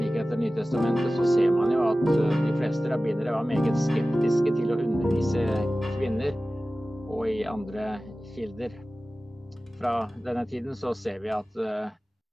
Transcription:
Already playing: C3 D#3 G3 C4 D#4 A4
0.72 C3 F3 G3
0.76 B3 D#4 G4
1.18 F4
1.62 G4
2.02 C3 D#3 G3
2.06 C4 D4 A#4
3.52 C3 D#3 G3
3.56 A#3 D4 G4
4.13 F4
4.93 C2
5.03 G2 A#4
5.12 G3
5.21 C4
5.31 D#4
5.40 G4
5.47 C5

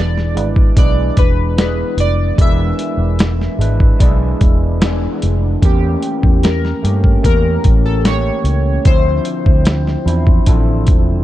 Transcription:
Already playing: E1 E3 G#3 B3 D4 E4 G#4 B4
0.00 D5
0.17 snare
0.35 G#1 G#3 D4 E4 B4, closed hi-hat
0.56 kick
0.75 B1 E3 G#3 B3 D4 E4 G#4 B4 D5, kick, closed hi-hat
1.17 E1 B4, kick, closed hi-hat
1.56 E3 B3 D4 G#4 B4, snare, closed hi-hat
1.97 F1 D5, closed hi-hat
2.35 E1 E3 G#3 B3 D4, kick, closed hi-hat
2.40 D4 E4 G#4 A#4 E5
2.47 B4
2.79 closed hi-hat
2.97 E1
3.19 snare, closed hi-hat
3.41 snare
3.59 G#1 G#3 D4 E4 B4, closed hi-hat
3.80 kick
3.99 B1 E3 G#3 B3 D4 E4 G#4 D5, kick, closed hi-hat
4.41 E1, kick, closed hi-hat
4.80 E3 B3 D4 G#4, snare, closed hi-hat
5.22 F1, closed hi-hat
5.61 E2 E3 A3 A#3 C#4 G4 A#4, kick, closed hi-hat
6.02 closed hi-hat
6.23 E2, kick
6.43 A#4, snare, closed hi-hat
6.65 snare
6.82 G2 A3 A#3 C#4 G4 A4, closed hi-hat
7.04 kick
7.22 E2 E3 A3 A#3 C#4 G4 A#4, kick, closed hi-hat
7.64 A1, kick, closed hi-hat
7.86 A4
8.03 E3 A#3 C#4 G4 C#5, snare, closed hi-hat
8.44 C#2, closed hi-hat
8.85 D2 D3 F3 C4 D4 E4 C5, kick, closed hi-hat
9.25 closed hi-hat
9.46 D2, kick
9.65 snare, closed hi-hat
9.87 snare
10.05 E2 F3 C4 D4 E4 C5, closed hi-hat
10.27 kick
10.46 A1 D3 F3 C4 D4 E4 A4, kick, closed hi-hat
10.87 E1, kick, closed hi-hat

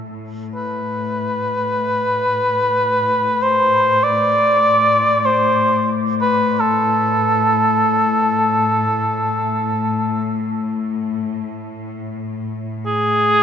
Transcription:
0.08 A2
0.55 B4
3.43 C5
4.03 D5
5.25 C5
6.22 B4
6.60 A4
12.86 G#4

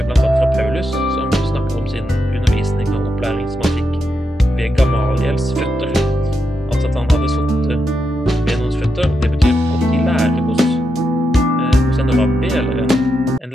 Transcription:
Already playing: B1 D3 A3 F#4 D5 F#5
0.15 C2 C3 E3 E5, kick, closed hi-hat
0.54 G3 C4, closed hi-hat
0.92 C4 D4 D5, closed hi-hat
1.32 G1 E4 G4, snare, closed hi-hat
1.70 D4, closed hi-hat
2.09 F#1 C4 B4, closed hi-hat
2.47 G1 G3 B3 A4, kick, closed hi-hat
2.86 B3 D4, closed hi-hat
3.24 D4 G4, closed hi-hat
3.63 E1 D4 A4, snare, closed hi-hat
4.01 D4, closed hi-hat
4.40 B1 B3, kick, closed hi-hat
4.78 C2 C3 E3 D5, kick, closed hi-hat
5.17 G3 C4, closed hi-hat
5.55 D4 E4 C5, closed hi-hat
5.94 G1 G4, snare, closed hi-hat
6.32 D4, closed hi-hat
6.71 C2 C4 C5, closed hi-hat
7.10 D2 D3 A3, kick, closed hi-hat
7.14 D5
7.48 A3, closed hi-hat
7.87 D4, closed hi-hat
8.26 A1 F#4, snare
8.47 snare
8.64 D4
8.84 mid tom
9.03 D2 A3, mid tom
9.22 floor tom
9.42 E2 E3 B3, kick, crash
9.81 E3 A3, closed hi-hat
10.18 E3 B3, closed hi-hat
10.58 E3 B3, snare, closed hi-hat
10.96 E3, closed hi-hat
11.34 E3 D4, kick, closed hi-hat
11.73 C2 C3 C4, kick, closed hi-hat
12.12 G3 B3, closed hi-hat
12.50 C3 B3, closed hi-hat
12.89 G3 C4, snare, closed hi-hat
13.27 C3, closed hi-hat

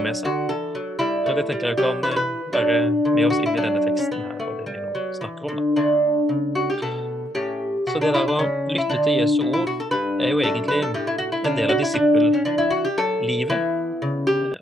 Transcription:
Already playing: D4
0.00 F#3
0.25 D3 F#4
0.49 E3 A4
0.75 F#3
0.99 G3 E4
1.26 A3
1.52 G3
1.77 F#3 G4
2.03 E3 B4
2.11 C#5
2.16 B4
2.53 F#3 D4
3.05 D3
3.30 F#4
3.46 E4
3.57 F#3 D4
3.99 C#4
4.12 B3
4.40 A3
4.66 G3
4.95 F#3
5.21 E3
5.48 D3
5.76 D3 A3 D4
6.29 C#3
6.55 F#4
6.70 G4
6.82 B2 A4
7.35 A2 C#4 G4
7.87 B2 F#4
8.01 D4
8.14 E4
8.28 D4
8.39 C#3 C#4
8.78 E4
8.90 D3 D4
9.41 B2
9.53 E4
9.67 F#4
9.80 A4
9.91 G2 B4
10.43 F#2 D4 A4
10.68 B4
10.82 A4
10.94 A2 G4
11.07 E4
11.18 F#4
11.32 E4
11.44 C#3 D4
11.69 F#4
11.82 E4
11.94 D3 D4
12.34 C#4
12.45 E3 D4
12.58 E4
12.70 F#4
12.85 G4
12.98 F#3 A4
13.50 E3 B3 E4
14.02 C#3
14.27 G4

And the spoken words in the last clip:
med seg. Og Det tenker jeg kan eh, være med oss inn i denne teksten her og det vi nå snakker om. da. Så det der å lytte til Jesu ord er jo egentlig en del av disippellivet. Eh,